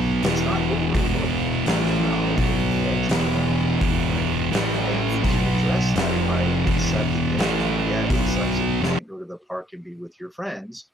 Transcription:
0.00 0.19 B1 medium
0.00 0.21 B2 medium
0.00 0.22 F#3 loud
0.00 0.22 B3 loud
0.23 0.91 E1 medium
0.23 0.93 E2 medium
0.23 0.94 B2 medium
0.23 0.94 E3 loud
0.23 snare loud
0.23 open hi-hat medium
0.94 1.62 E1 loud
0.94 1.65 E2 loud
0.94 1.65 B2 loud
0.94 1.65 E3 loud
0.94 kick loud
0.94 open hi-hat medium
1.65 2.33 A1 loud
1.65 2.36 A2 medium
1.65 2.36 E3 loud
1.65 2.37 A3 loud
1.65 snare loud
1.65 open hi-hat medium
1.86 snare soft
2.36 3.05 B1 medium
2.36 3.07 B2 loud
2.36 3.08 F#3 loud
2.36 3.08 B3 loud
2.36 kick loud
2.36 open hi-hat medium
3.09 3.76 E1 medium
3.09 3.79 E2 medium
3.09 3.80 B2 medium
3.09 3.80 E3 loud
3.09 snare loud
3.09 open hi-hat medium
3.81 4.48 E1 loud
3.81 4.51 E2 loud
3.81 4.52 B2 medium
3.81 4.51 E3 loud
3.81 kick loud
3.81 open hi-hat medium
4.52 5.20 A1 medium
4.52 5.23 A2 medium
4.52 5.24 E3 loud
4.52 5.25 A3 loud
4.52 snare loud
4.52 open hi-hat medium
4.73 snare soft
5.23 5.92 B1 medium
5.23 5.94 B2 medium
5.23 5.94 F#3 loud
5.23 5.95 B3 loud
5.23 kick loud
5.23 open hi-hat medium
5.96 6.63 F1 medium
5.96 6.66 F2 medium
5.96 6.66 C3 loud
5.96 6.67 F3 medium
5.96 snare loud
5.96 open hi-hat medium
6.66 7.35 E1 medium
6.66 7.37 E2 loud
6.66 7.37 B2 loud
6.66 7.37 E3 loud
6.66 kick loud
6.66 open hi-hat medium
7.37 8.05 A1 medium
7.37 8.09 A2 medium
7.37 8.09 E3 loud
7.37 8.09 A3 medium
7.37 snare loud
7.37 open hi-hat medium
7.59 snare soft
8.10 8.77 B1 medium
8.10 8.80 B2 medium
8.10 8.81 F#3 loud
8.10 8.81 B3 loud
8.10 kick loud
8.10 open hi-hat medium
8.81 8.99 F1 medium
8.81 8.99 F2 medium
8.81 8.99 C3 medium
8.81 8.99 F3 medium
8.81 snare medium

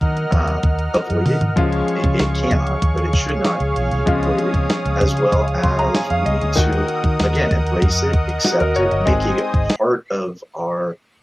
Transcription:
0.00 0.24 D#3 loud
0.00 1.53 F#3 medium
0.00 1.53 A#3 medium
0.00 1.53 D#4 medium
0.00 1.54 F#4 medium
0.00 1.53 A#4 medium
0.00 1.53 D#5 medium
0.00 1.53 F#5 medium
0.00 1.55 F6 medium
0.00 kick medium
0.00 closed hi-hat medium
0.17 closed hi-hat medium
0.32 0.56 D#2 loud
0.32 kick medium
0.32 closed hi-hat medium
0.47 closed hi-hat medium
0.63 0.87 D#2 medium
0.63 kick loud
0.63 closed hi-hat medium
0.79 closed hi-hat medium
0.94 muted fingered electric bass stroke soft
0.94 snare medium
0.94 closed hi-hat medium
1.10 1.22 F#2 medium
1.10 closed hi-hat medium
1.26 1.49 D#3 loud
1.26 mid tom medium
1.26 open hi-hat medium
1.41 closed hi-hat medium
1.41 floor tom medium
1.56 1.81 C#2 loud
1.56 4.03 F3 medium
1.56 4.03 G#3 medium
1.56 4.03 C#4 medium
1.56 4.04 F4 medium
1.56 6.53 G#4 medium
1.56 6.53 C#5 medium
1.56 6.53 F5 medium
1.56 4.04 C#6 medium
1.56 kick loud
1.56 closed hi-hat medium
1.72 closed hi-hat medium
1.88 closed hi-hat medium
2.04 2.16 C#3 medium
2.04 kick medium
2.04 closed hi-hat medium
2.19 2.43 C#2 medium
2.19 snare loud
2.19 closed hi-hat medium
2.19 tambourine medium
2.35 closed hi-hat medium
2.51 2.74 C#2 medium
2.51 kick medium
2.51 closed hi-hat medium
2.67 closed hi-hat medium
2.82 3.14 D#2 medium
2.82 kick medium
2.82 closed hi-hat loud
2.98 closed hi-hat medium
3.13 3.37 C#2 medium
3.13 kick medium
3.13 closed hi-hat medium
3.29 closed hi-hat medium
3.45 snare loud
3.45 closed hi-hat medium
3.45 tambourine medium
3.60 3.72 C#2 medium
3.60 closed hi-hat medium
3.76 3.88 B1 medium
3.76 closed hi-hat medium
3.92 4.03 C2 medium
3.92 closed hi-hat medium
4.06 4.31 C#2 loud
4.06 6.53 F3 medium
4.06 6.53 G#3 medium
4.06 6.53 C#4 medium
4.06 6.54 F4 medium
4.06 9.03 D#6 medium
4.06 kick loud
4.06 closed hi-hat medium
4.23 closed hi-hat medium
4.39 closed hi-hat medium
4.54 4.66 C#2 loud
4.54 kick medium
4.54 closed hi-hat medium
4.70 snare loud
4.70 closed hi-hat medium
4.70 tambourine medium
4.86 4.97 C#2 medium
4.86 closed hi-hat medium
5.01 5.24 C#3 loud
5.01 kick medium
5.01 closed hi-hat medium
5.17 closed hi-hat medium
5.32 5.56 C#2 medium
5.32 kick medium
5.32 closed hi-hat loud
5.48 closed hi-hat medium
5.63 5.87 C#2 loud
5.63 5.78 C6 medium
5.63 kick medium
5.63 closed hi-hat medium
5.79 5.94 A#5 medium
5.79 closed hi-hat soft
5.95 6.09 G#5 medium
5.95 snare loud
5.95 closed hi-hat medium
5.95 tambourine medium
6.10 6.22 F2 medium
6.10 6.25 F5 medium
6.10 closed hi-hat medium
6.26 6.38 C#2 loud
6.26 6.55 D#5 medium
6.26 closed hi-hat medium
6.41 6.53 D2 loud
6.41 closed hi-hat medium
6.56 9.02 D#3 medium
6.56 9.03 A#3 medium
6.56 9.03 D#4 medium
6.56 8.41 F#4 medium
6.56 9.05 A#4 medium
6.56 9.76 D#5 medium
6.56 9.05 F#5 medium
6.56 kick loud
6.56 closed hi-hat medium
6.73 closed hi-hat medium
6.88 closed hi-hat medium
7.04 7.16 D#3 loud
7.04 kick medium
7.04 closed hi-hat soft
7.19 7.43 D#2 medium
7.19 snare loud
7.19 closed hi-hat medium
7.19 tambourine medium
7.35 closed hi-hat medium
7.51 7.74 D#2 medium
7.51 kick medium
7.51 closed hi-hat medium
7.66 closed hi-hat medium
7.82 8.14 F2 medium
7.82 kick medium
7.82 closed hi-hat loud
7.98 closed hi-hat medium
8.13 8.37 D#2 medium
8.13 kick medium
8.13 closed hi-hat medium
8.29 closed hi-hat medium
8.45 8.60 F#4 medium
8.45 snare loud
8.45 closed hi-hat medium
8.45 tambourine medium
8.60 8.72 D#2 medium
8.60 8.75 A#4 medium
8.60 closed hi-hat medium
8.76 8.88 F#1 medium
8.76 8.91 C#5 medium
8.76 closed hi-hat medium
8.91 9.03 G1 medium
8.91 9.21 D#5 medium
8.91 closed hi-hat medium
9.06 9.31 G#1 loud
9.06 9.76 G#3 medium
9.06 9.76 C4 medium
9.06 9.76 D#4 medium
9.06 9.76 G#4 medium
9.06 9.76 C5 medium
9.06 9.76 G#5 medium
9.06 9.76 D#6 medium
9.06 kick loud
9.06 closed hi-hat medium
9.22 closed hi-hat medium
9.38 closed hi-hat medium
9.54 9.66 G#1 medium
9.54 kick medium
9.54 closed hi-hat medium
9.69 snare loud
9.69 closed hi-hat medium
9.69 tambourine medium

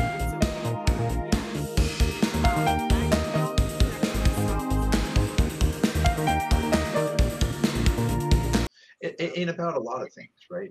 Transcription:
0.00 1.73 D#3 medium
0.00 1.76 G#3 medium
0.00 1.76 F4 medium
0.00 1.76 A#4 medium
0.00 0.43 F5 loud
0.19 0.30 A#1 medium
0.19 closed hi-hat medium
0.41 0.52 A#1 medium
0.41 1.05 D#5 medium
0.41 kick loud
0.41 snare loud
0.41 closed hi-hat medium
0.65 0.75 A#2 loud
0.65 closed hi-hat medium
0.87 0.97 A#1 loud
0.87 kick loud
0.87 closed hi-hat medium
0.98 1.08 A#2 loud
1.10 1.20 A#1 loud
1.10 closed hi-hat medium
1.32 1.42 A#1 loud
1.32 kick loud
1.32 snare loud
1.32 closed hi-hat medium
1.55 1.65 D2 medium
1.55 open hi-hat medium
1.77 1.87 D#2 loud
1.77 7.15 D#3 medium
1.77 3.56 A#3 medium
1.77 3.56 G4 medium
1.77 3.56 A#4 medium
1.77 kick loud
1.77 crash loud
1.88 closed hi-hat medium
2.00 2.10 D#2 medium
2.00 kick loud
2.00 closed hi-hat medium
2.11 closed hi-hat soft
2.22 snare loud
2.34 2.44 D#2 loud
2.34 closed hi-hat medium
2.44 2.68 F5 medium
2.44 kick loud
2.44 closed hi-hat medium
2.56 2.66 D#3 medium
2.56 closed hi-hat medium
2.66 2.78 D#2 loud
2.66 3.14 G5 loud
2.66 closed hi-hat medium
2.79 closed hi-hat medium
2.90 3.00 D#2 loud
2.90 kick loud
2.90 closed hi-hat medium
3.01 3.11 D#2 medium
3.01 closed hi-hat soft
3.11 3.23 D#2 loud
3.11 3.32 D#5 medium
3.11 snare loud
3.11 clap loud
3.24 closed hi-hat soft
3.34 3.45 D#3 loud
3.34 5.11 D#5 medium
3.34 open hi-hat medium
3.46 closed hi-hat medium
3.58 3.68 G#1 loud
3.58 5.36 C4 medium
3.58 5.36 G#4 medium
3.58 5.36 C5 medium
3.58 kick loud
3.58 closed hi-hat medium
3.69 closed hi-hat medium
3.80 3.90 G#1 medium
3.80 kick loud
3.80 closed hi-hat medium
3.92 closed hi-hat medium
4.03 snare loud
4.14 4.24 G#1 loud
4.14 closed hi-hat medium
4.25 kick loud
4.25 closed hi-hat medium
4.37 4.47 G#2 medium
4.37 closed hi-hat medium
4.48 4.58 G#1 loud
4.48 closed hi-hat medium
4.59 closed hi-hat medium
4.70 4.80 G#1 loud
4.70 closed hi-hat medium
4.82 4.92 G#1 medium
4.82 closed hi-hat soft
4.93 5.03 G#1 loud
4.93 snare loud
4.93 clap medium
5.05 closed hi-hat soft
5.16 5.26 G#2 loud
5.16 kick medium
5.16 open hi-hat medium
5.27 closed hi-hat medium
5.38 5.48 D#2 loud
5.38 8.67 A#3 medium
5.38 7.17 G4 medium
5.38 7.17 A#4 medium
5.38 kick loud
5.38 closed hi-hat medium
5.50 closed hi-hat medium
5.61 5.71 D#2 loud
5.61 kick loud
5.61 closed hi-hat medium
5.72 closed hi-hat medium
5.84 snare loud
5.95 6.05 D#2 loud
5.95 closed hi-hat medium
6.04 6.10 F5 loud
6.04 kick loud
6.04 closed hi-hat medium
6.17 6.27 D#3 medium
6.17 closed hi-hat medium
6.27 6.39 D#2 loud
6.27 6.70 G5 loud
6.27 closed hi-hat medium
6.40 closed hi-hat medium
6.51 6.61 D#2 loud
6.51 kick loud
6.51 closed hi-hat medium
6.62 6.72 D#2 medium
6.62 closed hi-hat soft
6.72 6.84 D#2 loud
6.72 6.96 D#5 loud
6.72 snare loud
6.72 clap loud
6.85 closed hi-hat soft
6.94 7.06 D#3 loud
6.94 8.67 D5 medium
6.94 open hi-hat medium
7.07 closed hi-hat medium
7.19 7.29 A#1 loud
7.19 8.67 D3 medium
7.19 8.67 F4 medium
7.19 8.67 A#4 medium
7.19 kick loud
7.19 closed hi-hat medium
7.30 closed hi-hat medium
7.41 7.51 A#1 loud
7.41 kick loud
7.41 closed hi-hat medium
7.53 closed hi-hat medium
7.64 snare loud
7.75 7.85 A#1 loud
7.75 closed hi-hat medium
7.86 kick loud
7.86 closed hi-hat medium
7.98 8.08 A#2 loud
7.98 closed hi-hat medium
8.09 8.19 A#1 loud
8.09 closed hi-hat medium
8.20 closed hi-hat medium
8.31 8.42 A#1 loud
8.31 kick loud
8.31 closed hi-hat medium
8.43 8.53 A#1 loud
8.43 closed hi-hat soft
8.54 8.64 A#1 loud
8.54 snare loud
8.54 clap loud

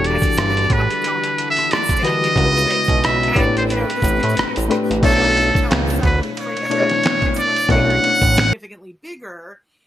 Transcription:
0.00 0.18 E1 medium
0.00 2.34 D3 medium
0.00 0.93 E3 medium
0.00 2.34 E3 medium
0.00 2.34 G3 medium
0.00 0.94 D4 medium
0.00 0.94 F#4 medium
0.00 0.95 G4 medium
0.00 0.98 A4 medium
0.00 2.34 A4 medium
0.00 3.33 F#5 medium
0.04 0.74 D5 loud
0.04 closed hi-hat medium
0.22 0.28 G1 soft
0.22 kick medium
0.22 closed hi-hat medium
0.37 0.67 G1 medium
0.37 cross-stick loud
0.37 closed hi-hat medium
0.57 closed hi-hat soft
0.70 0.88 A1 medium
0.70 1.49 B4 medium
0.70 kick medium
0.70 closed hi-hat medium
0.91 closed hi-hat soft
1.04 closed hi-hat medium
1.24 closed hi-hat medium
1.38 closed hi-hat medium
1.50 1.73 E5 loud
1.57 cross-stick soft
1.57 closed hi-hat soft
1.71 2.05 D5 medium
1.71 cross-stick loud
1.71 closed hi-hat medium
1.89 kick medium
1.89 closed hi-hat soft
2.02 2.34 D3 medium
2.02 2.33 E3 medium
2.02 2.34 F#4 medium
2.02 2.34 G4 medium
2.02 2.35 B4 medium
2.02 3.07 D#5 loud
2.02 closed hi-hat medium
2.24 closed hi-hat soft
2.35 2.66 C#2 loud
2.35 3.35 C#3 medium
2.35 3.34 C#3 medium
2.35 3.36 G#3 medium
2.35 3.34 B3 medium
2.35 3.35 C#4 medium
2.35 3.36 C#4 medium
2.35 3.35 E4 medium
2.35 3.37 E4 medium
2.35 3.37 F#4 medium
2.35 2.45 A#4 medium
2.35 kick medium
2.35 closed hi-hat medium
2.45 3.37 B4 medium
2.57 closed hi-hat soft
2.71 closed hi-hat medium
2.88 3.32 B1 medium
2.88 kick medium
2.88 closed hi-hat medium
3.04 3.37 E5 loud
3.04 cross-stick loud
3.04 closed hi-hat medium
3.23 closed hi-hat soft
3.35 3.85 A1 loud
3.35 4.60 A2 medium
3.35 4.60 A3 medium
3.35 5.02 A3 medium
3.35 4.61 C4 medium
3.35 5.01 C4 medium
3.35 4.61 D4 medium
3.35 5.01 G4 medium
3.35 4.61 G4 medium
3.35 4.61 B4 medium
3.35 3.55 D5 medium
3.35 kick loud
3.35 closed hi-hat medium
3.57 3.64 C5 medium
3.57 closed hi-hat soft
3.70 4.66 B4 medium
3.70 closed hi-hat medium
3.90 closed hi-hat medium
4.02 4.21 A1 medium
4.02 kick medium
4.02 closed hi-hat medium
4.23 4.35 A2 medium
4.23 cross-stick soft
4.23 closed hi-hat soft
4.37 4.45 A1 soft
4.37 cross-stick loud
4.37 closed hi-hat medium
4.56 4.69 A1 medium
4.56 closed hi-hat medium
4.69 5.00 A2 medium
4.69 5.00 A3 medium
4.69 5.01 C4 medium
4.69 5.01 D4 medium
4.69 5.01 G4 medium
4.69 5.02 B4 medium
4.69 cross-stick soft
4.69 closed hi-hat medium
4.90 5.02 A1 medium
4.90 closed hi-hat soft
5.02 5.52 B1 loud
5.02 6.27 B2 medium
5.02 6.27 A3 medium
5.02 6.28 D4 medium
5.02 6.28 E4 medium
5.02 5.66 A4 loud
5.02 6.28 C#5 medium
5.02 kick loud
5.02 crash loud
5.02 ride medium
5.24 ride soft
5.37 ride medium
5.55 5.61 C#2 soft
5.55 kick loud
5.55 ride soft
5.71 6.00 C#2 loud
5.71 finger snap medium
5.71 snare loud
5.71 ride medium
5.90 ride soft
6.03 6.21 D2 medium
6.03 6.20 B4 medium
6.03 kick loud
6.03 ride medium
6.23 ride soft
6.37 7.33 C#5 medium
6.37 ride medium
6.57 ride soft
6.69 7.63 B2 medium
6.69 7.63 A3 medium
6.69 7.63 D4 medium
6.69 7.64 E4 medium
6.69 7.64 C#5 medium
6.69 ride medium
6.89 snare soft
6.89 ride soft
7.03 finger snap medium
7.03 snare loud
7.03 ride medium
7.22 kick medium
7.22 ride soft
7.36 7.68 D5 loud
7.36 ride medium
7.56 ride soft
7.68 8.00 B1 loud
7.68 8.53 B2 medium
7.68 8.53 A3 medium
7.68 7.77 C#4 medium
7.68 8.53 E4 medium
7.68 8.53 C#5 medium
7.68 8.53 F#5 loud
7.68 kick loud
7.68 ride medium
7.76 8.53 D4 medium
7.90 ride soft
8.04 ride medium
8.22 8.53 A1 loud
8.22 kick loud
8.22 ride soft
8.37 finger snap medium
8.37 snare loud
8.37 ride medium

